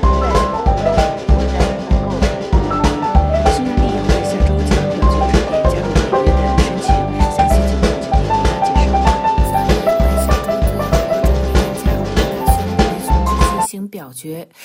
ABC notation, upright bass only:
X:1
M:4/4
L:1/8
Q:"Swing" 1/4=193
K:C
V:1 name="Upright bass" clef=bass
C,,3 z G,,,3 z | C,,3 z G,,,3 z | G,,,3 z D,,3 z | G,,,3 z D,,3 z |
C,,3 z G,,,3 z | C,,3 z G,,,3 z | C,,3 z G,,,3 z | C,,3 z G,,,3 z |
C,,3 z G,,,3 z | C,,3 z G,,,3 z | F,,3 z C,,3 z |]